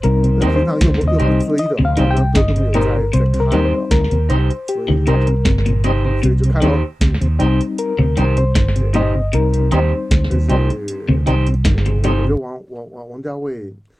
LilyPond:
<<
  \new Staff \with { instrumentName = "Reed electric piano" } { \time 4/4 \key c \minor \tempo 4 = 77 << { \tuplet 3/2 { bes'4 c''8~ c''8 ees''4 ees''8 f''8 g''8 } ees''8 bes'8 | \tuplet 3/2 { c''8 bes'8 c''8 } bes'8 c''8 g'8 bes'4 r8 | r2 bes'8. c''8. ees''8 | bes'8 c''4 r2 r8 | } \\ { <g c' ees'>4. <g c' ees'>8 r2 | r8 <g c' ees'>8 r2. | r4. <g c' ees'>8 r2 | <g c' ees'>1 | } >> }
  \new Staff \with { instrumentName = "Clean electric guitar" } { \time 4/4 \key c \minor r8 <ees' g' c''>16 r8. <ees' g' c''>16 r8. <ees' g' c''>16 r8. <ees' g' c''>16 r16 | r8 <ees' g' c''>16 r8. <ees' g' c''>16 r8. <ees' g' c''>16 r8. <ees' g' c''>16 <ees' g' c''>16 | r8 <ees' g' c''>16 r8. <ees' g' c''>16 r8. <ees' g' c''>16 r8. <ees' g' c''>16 r16 | r8 <ees' g' c''>16 r8. <ees' g' c''>16 r8. <ees' g' c''>16 r8. <ees' g' c''>16 r16 | }
  \new Staff \with { instrumentName = "Tonewheel organ" } { \time 4/4 \key c \minor r8 <g c' ees'>8 r8 <g c' ees'>8 r8 <g c' ees'>8 r8 <g c' ees'>8 | r8 <g c' ees'>8 r8 <g c' ees'>8 r8 <g c' ees'>8 r8 <g c' ees'>8 | r8 <g c' ees'>8 r8 <g c' ees'>8 r8 <g c' ees'>8 r8 <g c' ees'>8 | r8 <g c' ees'>8 r8 <g c' ees'>8 r8 <g c' ees'>8 r8 <g c' ees'>8 | }
  \new Staff \with { instrumentName = "Tonewheel organ" } { \clef bass \time 4/4 \key c \minor r16 c16 r8. c16 r8. c16 r16 c16 r16 c16 r16 c16 | r16 c16 r8. c16 r8. c16 r16 c16 r16 c16 r16 c16 | r16 c16 r8. c16 r8. c16 r16 c16 r16 c16 r16 c16 | r16 c16 r8. c16 r8. c16 r16 c16 r16 c16 r16 c16 | }
  \new Staff \with { instrumentName = "Clean electric guitar" } { \clef bass \time 4/4 \key c \minor c16 r16 ees16 r4. c16 ees16 r16 ees16 r16 bes,16 r16 | c16 r16 ees16 r4. ees16 c16 r16 c16 bes,16 c16 r16 | c16 r16 ees16 r4. c16 ees16 r16 ees16 r16 bes,16 r16 | c16 r16 ees16 r4. c16 ees16 r16 ees16 c16 c16 r16 | }
  \new Staff \with { instrumentName = "Fingered electric bass" } { \clef bass \time 4/4 \key c \minor c,8 ees,16 r16 d,16 ees,16 c,16 r8 d,16 c,8 g,,4 | c,8 ees,16 r16 d,16 ees,16 c,16 r8 d,16 c,8 g,,4 | c,8 ees,16 r16 d,16 ees,16 c,16 r8 d,16 c,8 g,,4 | c,8 ees,16 r16 d,16 ees,16 c,16 r8 d,16 c,8 g,,4 | }
  \new DrumStaff \with { instrumentName = "Drums" } \drummode { \time 4/4 hh16 hh16 hh8 <hh bd sn>16 hh16 hh16 hh16 hh8 hh16 hh16 <hh bd sn>16 hh16 hh8 | hh16 hh16 hh8 <hh bd sn>16 hh16 hh16 hh16 hh8 hh16 hh16 <hh bd sn>16 hh16 hh8 | hh16 hh16 hh8 <hh bd sn>16 hh16 hh16 hh16 hh8 hh16 hh16 <hh bd sn>16 hh16 hh8 | hh16 hh16 hh8 <hh bd sn>16 hh16 hh16 hh16 hh8 hh16 hh16 <hh bd sn>16 hh16 hh8 | }
>>